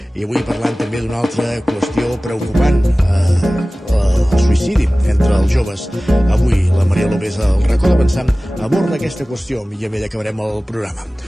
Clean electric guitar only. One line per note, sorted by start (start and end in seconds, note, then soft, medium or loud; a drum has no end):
2.54 2.75 F3 medium
2.54 2.76 G#3 medium
2.54 2.76 C#4 medium
2.54 2.76 F4 medium
3.43 3.63 F3 medium
3.43 3.64 G#3 medium
3.43 3.64 C#4 medium
3.43 3.64 F4 medium
4.32 4.52 F3 medium
4.32 4.52 G#3 medium
4.32 4.53 C#4 medium
4.32 4.53 F4 medium
5.20 5.40 F3 medium
5.20 5.40 G#3 medium
5.20 5.41 C#4 medium
5.20 5.41 F4 medium
6.08 6.29 F3 medium
6.08 6.29 G#3 medium
6.08 6.29 C#4 medium
6.08 6.29 F4 medium
6.96 7.16 F3 medium
6.96 7.17 G#3 medium
6.96 7.17 C#4 loud
6.96 7.17 F4 medium
7.84 8.05 F3 medium
7.84 8.05 G#3 medium
7.84 8.05 C#4 medium
7.84 8.05 F4 loud
8.12 muted clean electric guitar stroke soft
8.72 8.93 F3 medium
8.72 8.93 G#3 medium
8.72 8.93 C#4 medium
8.72 8.93 F4 loud